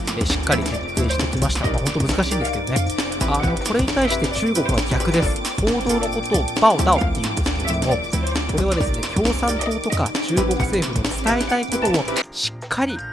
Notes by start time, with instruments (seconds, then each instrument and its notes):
Already playing: synth stab F3 A3 C4 E4, ambient pad F4 E5 G5 A5, string machine D6
0.01 ambient pad D5
0.07 snare, closed hi-hat, cabasa
0.21 808-style bass D2, kick, closed hi-hat, cabasa
0.30 snare, cabasa
0.43 ambient pad C6, closed hi-hat, cabasa
0.52 synth stab F3 A3 C4 E4, violin section E5, closed hi-hat, cabasa
0.65 snare, closed hi-hat, cabasa
0.74 violin section D5, cabasa
0.88 cabasa
0.97 808-style bass D2, synth stab F3 A3 C4 E4, closed hi-hat, cabasa
1.10 violin section C5, closed hi-hat, cabasa
1.19 snare, cabasa
1.33 kick, closed hi-hat, cabasa
1.42 808-style bass C2, ambient pad D#4, closed hi-hat, high bongo, cabasa
1.55 snare, closed hi-hat, cabasa
1.64 808-style bass C2, synth stab D#4 G4 A#4 D5, ambient pad C5, violin section D#5, kick, cabasa
1.78 closed hi-hat, cabasa
1.86 snare, closed hi-hat, cabasa
2.00 808-style bass C2, kick, closed hi-hat, cabasa
2.09 snare, cabasa
2.22 closed hi-hat, cabasa
2.31 synth stab D#4 G4 A#4 D5, closed hi-hat, cabasa
2.44 violin section F5, closed hi-hat, cabasa
2.53 cabasa
2.67 closed hi-hat, cabasa
2.76 808-style bass F2, violin section F5, closed hi-hat, cabasa
2.90 closed hi-hat, cabasa
2.98 snare, cabasa
3.12 closed hi-hat, cabasa
3.21 808-style bass A1, ambient pad C4, synth stab C4 E4 G4 B4, snare, closed hi-hat, high bongo, cabasa
3.34 closed hi-hat, cabasa
3.43 808-style bass A1, synth stab C4 E4 G4 B4, violin section F#5, kick, cabasa
3.53 ambient pad G5, closed hi-hat, cabasa
3.61 ambient pad B4
3.65 snare, closed hi-hat, cabasa
3.79 808-style bass A1, kick, closed hi-hat, cabasa
3.87 snare, cabasa
4.02 closed hi-hat, cabasa
4.11 synth stab C4 E4 G4 B4, violin section E5, ambient pad A5, closed hi-hat, cabasa
4.24 snare, closed hi-hat, cabasa
4.33 violin section D5, cabasa
4.46 cabasa
4.55 synth stab C4 E4 G4 B4, closed hi-hat, cabasa
4.69 808-style bass A1, violin section C5, closed hi-hat, cabasa
4.78 snare, cabasa
4.91 synth stab C4 E4 G4 B4, kick, closed hi-hat, cabasa
5.00 synth stab C4 E4 G4 B4, closed hi-hat, high bongo, cabasa
5.14 snare, closed hi-hat, cabasa
5.22 808-style bass G1, synth stab A#3 D4 F4 A4, ambient pad F4, violin section D5, kick, cabasa
5.36 closed hi-hat, cabasa
5.45 snare, closed hi-hat, cabasa
5.58 808-style bass G1, kick, closed hi-hat, cabasa
5.67 snare, cabasa
5.81 closed hi-hat, cabasa
5.89 synth stab A#3 D4 F4 A4, closed hi-hat, cabasa
6.03 violin section D5, closed hi-hat, cabasa
6.12 cabasa
6.26 closed hi-hat, cabasa
6.34 808-style bass C2, violin section D5, closed hi-hat, cabasa
6.48 closed hi-hat, cabasa
6.56 snare, cabasa
6.70 closed hi-hat, cabasa
6.79 808-style bass D2, synth stab F3 A3 C4 E4, snare, closed hi-hat, high bongo, cabasa
6.92 closed hi-hat, cabasa
7.00 808-style bass D2, synth stab F3 A3 C4 E4, violin section F5, kick, cabasa
7.15 closed hi-hat, cabasa
7.23 snare, closed hi-hat, cabasa
7.37 808-style bass D2, ambient pad D5, kick, closed hi-hat, cabasa
7.45 snare, cabasa
7.59 ambient pad C6, closed hi-hat, cabasa
7.68 synth stab F3 A3 C4 E4, violin section E5, closed hi-hat, cabasa
7.82 snare, closed hi-hat, cabasa
7.91 violin section D5, cabasa
8.04 cabasa
8.13 808-style bass D2, synth stab F3 A3 C4 E4, closed hi-hat, cabasa
8.27 violin section C5, closed hi-hat, cabasa
8.35 snare, cabasa
8.49 kick, closed hi-hat, cabasa
8.57 808-style bass C2, ambient pad D#4, closed hi-hat, high bongo, cabasa
8.71 snare, closed hi-hat, cabasa
8.80 808-style bass C2, synth stab D#4 G4 A#4 D5, violin section D5, kick, cabasa
8.93 closed hi-hat, cabasa
9.03 snare, closed hi-hat, cabasa
9.16 808-style bass C2, kick, closed hi-hat, cabasa
9.25 snare, cabasa
9.39 closed hi-hat, cabasa
9.48 synth stab D#4 G4 A#4 D5, closed hi-hat, cabasa
9.61 violin section D#5, closed hi-hat, cabasa
9.71 cabasa
9.84 closed hi-hat, cabasa
9.92 808-style bass F2, violin section D#5, closed hi-hat, cabasa
10.06 closed hi-hat, cabasa
10.15 snare, cabasa
10.28 closed hi-hat, cabasa
10.37 808-style bass A1, ambient pad C4, synth stab C4 E4 G4 B4, snare, closed hi-hat, high bongo, cabasa
10.51 ambient pad B4, closed hi-hat, cabasa
10.60 808-style bass A1, synth stab C4 E4 G4 B4, violin section F#5, kick, cabasa
10.73 closed hi-hat, cabasa
10.82 ambient pad G5, snare, closed hi-hat, cabasa
10.96 808-style bass A1, kick, closed hi-hat, cabasa
11.05 ambient pad A5, snare, cabasa
11.18 closed hi-hat, cabasa
11.27 synth stab C4 E4 G4 B4, violin section E5, closed hi-hat, cabasa
11.41 snare, closed hi-hat, cabasa
11.50 violin section F#5, cabasa
11.63 closed hi-hat, cabasa
11.72 synth stab C4 E4 G4 B4, closed hi-hat, cabasa
11.85 violin section A5, closed hi-hat, cabasa
11.94 snare, cabasa
12.08 synth stab C4 E4 G4 B4, closed hi-hat, cabasa
12.16 synth stab C4 E4 G4 B4, clap, closed hi-hat, high bongo, cabasa